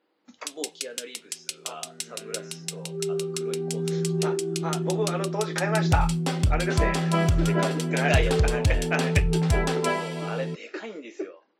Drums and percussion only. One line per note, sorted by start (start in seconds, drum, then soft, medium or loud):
0.47 closed hi-hat medium
0.64 closed hi-hat medium
0.81 closed hi-hat medium
0.98 closed hi-hat medium
1.15 closed hi-hat medium
1.32 closed hi-hat medium
1.49 closed hi-hat medium
1.66 closed hi-hat medium
1.83 closed hi-hat medium
2.00 closed hi-hat medium
2.17 closed hi-hat medium
2.34 closed hi-hat medium
2.51 closed hi-hat medium
2.68 closed hi-hat medium
2.85 closed hi-hat medium
3.02 closed hi-hat medium
3.20 closed hi-hat medium
3.37 closed hi-hat medium
3.54 closed hi-hat medium
3.71 closed hi-hat medium
3.88 closed hi-hat medium
4.05 closed hi-hat medium
4.22 closed hi-hat medium
4.39 closed hi-hat medium
4.56 closed hi-hat medium
4.73 closed hi-hat medium
4.90 closed hi-hat medium
5.07 closed hi-hat medium
5.24 closed hi-hat medium
5.41 closed hi-hat medium
5.58 closed hi-hat medium
5.75 closed hi-hat medium
5.92 kick loud
5.92 closed hi-hat medium
6.01 closed hi-hat soft
6.09 closed hi-hat medium
6.26 snare loud
6.26 closed hi-hat medium
6.43 kick loud
6.43 closed hi-hat medium
6.60 closed hi-hat medium
6.69 snare medium
6.77 kick medium
6.77 closed hi-hat medium
6.94 snare loud
6.94 closed hi-hat medium
7.12 closed hi-hat medium
7.12 open hi-hat medium
7.29 kick loud
7.29 closed hi-hat medium
7.37 snare soft
7.45 closed hi-hat medium
7.63 snare loud
7.63 closed hi-hat medium
7.71 closed hi-hat soft
7.80 closed hi-hat medium
7.97 closed hi-hat medium
8.13 kick medium
8.13 closed hi-hat medium
8.23 closed hi-hat soft
8.31 snare loud
8.31 closed hi-hat medium
8.39 kick medium
8.48 closed hi-hat medium
8.65 kick loud
8.65 closed hi-hat medium
8.74 closed hi-hat soft
8.82 closed hi-hat medium
8.99 snare loud
8.99 closed hi-hat medium
9.15 kick medium
9.15 closed hi-hat medium
9.33 closed hi-hat medium
9.42 snare medium
9.50 kick medium
9.50 closed hi-hat medium
9.67 snare loud
9.67 closed hi-hat medium
9.84 closed hi-hat medium
9.84 open hi-hat medium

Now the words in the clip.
某キアヌ・リーブスはサングラスとあの黒いコートを着て、あ、あ、僕あの当時買いました。うんあれですね。でかいやつ。でかいやつね。はい。そう、あれでかいんですよ。